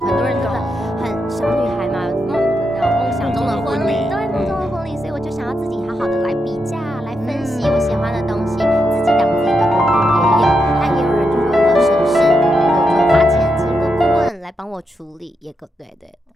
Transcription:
grand piano
Already playing: G#1 G#2 D3 B3 F4 G#5 B5
0.09 A1 C#5
0.34 E2
0.56 E3
0.79 A3
1.00 E4
1.23 A3
1.43 A#1 D5
1.68 A#2
1.91 D3
2.13 G3
2.34 G4 E5
2.60 G3
2.82 A1 F5
3.10 E2
3.33 C#3
3.57 A3
3.81 G4 E5
4.10 A3
4.33 D2 D5
4.63 A2
4.91 D3
5.18 A3
5.47 F4
5.74 A3
6.00 F4 C#5
6.30 D3
6.59 A2
6.87 D3
7.15 A2
7.41 D3
7.63 D2 D5
7.91 A2
8.15 F3
8.38 A3
8.60 D4 E5
8.85 A3
9.07 D4 F5
9.32 F3
9.47 G5
9.53 A2
9.61 A5
9.71 A#5
9.77 F3 C6
9.88 E6
9.93 D6
10.00 A2 E6
10.09 D6
10.16 C6
10.22 F3 A#5
10.32 A5
10.43 D2 G5
10.68 D3
10.90 F3
11.11 G#3
11.34 B3
11.53 G#3 E5
11.75 B3 D5
11.99 F3
12.15 E5
12.23 D3
12.30 F5
12.42 F3 G#5
12.52 G5
12.61 G#5
12.66 D3 A#5
12.77 G#5
12.87 F3 G5
12.99 F5
13.09 D2 E5
13.34 A2
13.58 F3
13.80 A3
14.00 D4 F5
14.25 A3

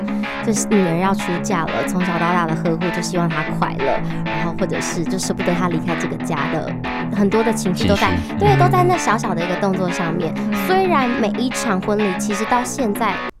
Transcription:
overdriven electric guitar
0.08 C#3 G#3
0.23 C#3 G#3 C#4
0.40 C#3 G#3
0.57 C#3 G#3
0.72 C#3 G#3 C#4
0.88 C#3 G#3
1.03 C#3 G#3
1.19 C#3 G#3 C#4
1.35 C#3 G#3
1.51 C#3 G#3
1.68 C#3 G#3 C#4
1.85 C#3 G#3
2.01 A2 E3 A3
2.17 A2 E3 A3
2.33 A2 E3
2.49 A2 E3
2.66 A2 E3
2.82 A2 E3 A3
2.99 A2 E3
3.15 A2 E3
3.31 A2 E3 A3
3.47 A2 E3
3.63 A2 E3
3.79 A2 E3 A3
3.96 A2 E3
4.10 A2 E3
4.26 A2 E3 A3
4.42 A2 E3
4.59 A2 E3
4.74 E2 B2 E3
4.91 E2 B2
5.07 E2 B2
5.23 E2 B2
5.39 E2 B2 E3
5.55 E2 B2
5.71 E2 B2
5.88 E2 B2 E3
6.04 E2 B2
6.20 E2 B2
6.37 E2 B2 E3
6.52 E2 B2
6.67 E2 B2
6.84 E2 B2 E3
7.00 E2 B2
7.17 E2 B2
7.32 D3 A3 D4
7.49 D3 A3
7.65 D3 A3
7.81 D3 A3
7.96 D3 A3 D4
8.11 D3 A3
8.29 D3 A3
8.45 D3 A3 D4
8.61 D3 A3
8.77 D3 A3
8.93 D3 A3 D4
9.09 D3 A3
9.23 D3 A3
9.40 D3 A3 D4
9.57 D3 A3
9.74 D3 A3
9.88 C#3 G#3 C#4
10.05 C#3 G#3
10.21 C#3 G#3
10.37 C#3 G#3
10.53 C#3 G#3 C#4
10.70 C#3 G#3
10.85 C#3 G#3
11.01 C#3 G#3 C#4
11.19 C#3 G#3
11.35 C#3 G#3
11.51 C#3 G#3 C#4
11.67 C#3 G#3
11.83 C#3 G#3
11.99 C#3 G#3 C#4
12.14 C#3 G#3
12.30 B2 F#3 B3
12.46 B2 F#3 B3
12.63 B2 F#3
12.79 B2 F#3
12.96 B2 F#3
13.11 B2 F#3 B3

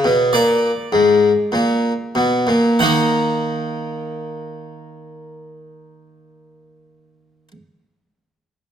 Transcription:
harpsichord
Already playing: C#5
0.04 B2
0.33 A#2 D5
0.92 G#2
1.52 A#2
2.15 B2
2.47 A#2
2.79 D#3 A#3 D#4 F#5

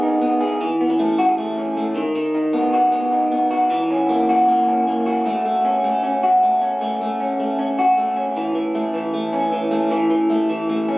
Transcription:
clean electric guitar
Already playing: D#3 B3 G#4
0.02 D#4
0.22 B3
0.41 G#4
0.61 E3
0.81 B3
0.90 C#4
0.99 A3
1.18 F#4
1.29 G#4
1.38 A3
1.58 C#4
1.77 A3
1.95 D#3
2.15 D#3
2.35 D#4
2.53 B3
2.73 F#4
2.92 B3
3.12 D#4
3.32 B3
3.51 F#4
3.70 E3
3.90 C#4
4.09 A#3
4.29 F#4
4.49 A#3
4.68 C#4
4.87 A#3
5.06 F#4
5.26 A3
5.45 A3
5.65 C#4
5.84 A3
6.03 C#4
6.23 F#4
6.43 A3
6.62 C#4
6.81 A3
7.01 A3
7.20 C#4
7.40 A3
7.59 C#4
7.79 F#4
7.98 A3
8.17 C#4
8.37 E3
8.55 E3
8.75 A3
8.94 E3
9.14 A3
9.33 C#4
9.52 E3
9.71 A3
9.91 E3
10.11 E3
10.30 A3
10.50 E3
10.69 A3
10.88 C#4

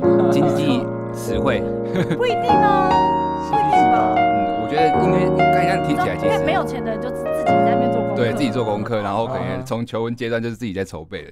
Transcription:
upright piano
0.02 A#2 F3 G#3 C#4
1.26 G#3 A#3 C#4
2.30 F5
2.48 D#2 D#3 F#3 G#5
2.53 C#4
2.91 A#5
3.53 G#5
3.73 F#3 A#3 F#5
3.77 D#4
4.16 F5
4.77 F#5
4.94 D#2 D#3
5.01 F#3 C#4
5.39 F5
6.22 D#3 A#3 C#5
7.26 D#5
7.46 A#2 F3 G#3 C#4 F5

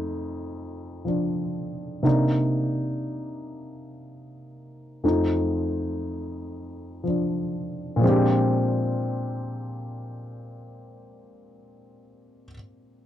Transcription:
grand piano
Already playing: F2 F3 A3 D#4
1.05 F3 D4
2.03 C3 A#3 D4 D#4
5.04 F2 F3 A3 D#4
7.04 F3 D4
7.96 A#2 F3
8.02 G#3 C4
8.07 D4 G4

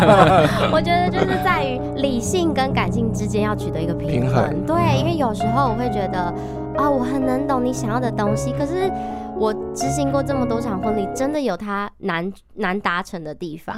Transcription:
grand piano
0.00 B1 G#5
0.25 F#2
0.47 G#3
0.69 D4
0.90 G#4
1.12 D4
1.31 D5 F#5
1.56 G#4
1.79 D4
2.01 G#3
2.25 F#2
2.47 G#3
2.70 B1
2.93 F#2
3.15 G#3
3.38 D4
3.60 G#4
3.82 D4
4.04 D5
4.27 G#4
4.51 D4
4.75 G#3
4.98 F#2
5.20 G#3
5.40 C2 F5
5.66 C3
5.84 G#3 F#5
6.11 D#4
6.33 G#4
6.56 D#4
6.75 G#4 D#5
7.01 D#4
7.22 G#4 D#5
7.50 D#4
7.76 C3
8.03 G#3
8.26 C#2 C#5
8.57 C#3
8.81 A3 F#5
9.10 C#4
9.36 F#4
9.61 A4
9.81 C#2 F5
10.09 G#2
10.31 B3 C#5
10.60 C#4
10.83 G#4 F5
11.14 B4

